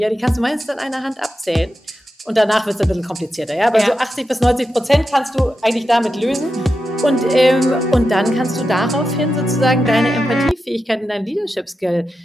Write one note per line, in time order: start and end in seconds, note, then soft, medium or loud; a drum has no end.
0.27 kick medium
0.27 shaker soft
0.47 shaker soft
0.60 shaker medium
0.79 shaker soft
0.92 shaker soft
1.11 shaker soft
1.24 shaker medium
1.43 shaker soft
1.55 kick medium
1.55 shaker soft
1.75 shaker soft
1.88 shaker medium
2.07 shaker soft
2.20 shaker soft
2.39 shaker soft
2.52 shaker medium
2.71 shaker soft
2.83 kick loud
2.83 shaker soft
3.03 shaker soft
3.15 shaker medium
3.35 shaker soft
3.48 shaker soft
3.67 shaker soft
3.79 shaker medium
3.98 shaker soft
4.11 shaker soft
4.30 shaker soft
4.42 kick medium
4.42 shaker medium
4.62 shaker soft
4.75 shaker soft
4.93 kick medium
4.93 shaker soft
5.07 shaker medium
5.26 shaker soft
5.38 7.91 E3 medium
5.38 7.91 B3 medium
5.38 7.91 F#4 medium
5.38 7.91 G4 medium
5.38 kick loud
5.38 shaker soft
5.58 shaker soft
5.71 shaker medium
5.90 shaker soft
6.03 shaker soft
6.22 shaker soft
6.34 shaker medium
6.53 shaker soft
6.66 kick loud
6.66 shaker soft
6.85 shaker soft
6.98 shaker medium
7.17 shaker soft
7.30 shaker soft
7.49 shaker soft
7.62 shaker medium
7.81 shaker soft
7.93 10.46 B2 medium
7.93 10.46 F#3 medium
7.93 10.46 D4 medium
7.93 10.46 C#5 medium
7.93 kick loud
7.93 shaker soft
8.13 shaker soft
8.26 shaker medium
8.45 shaker soft
8.58 shaker soft
8.77 shaker soft
8.90 shaker medium
9.09 shaker soft
9.85 10.25 D4 loud
10.28 10.51 C#4 loud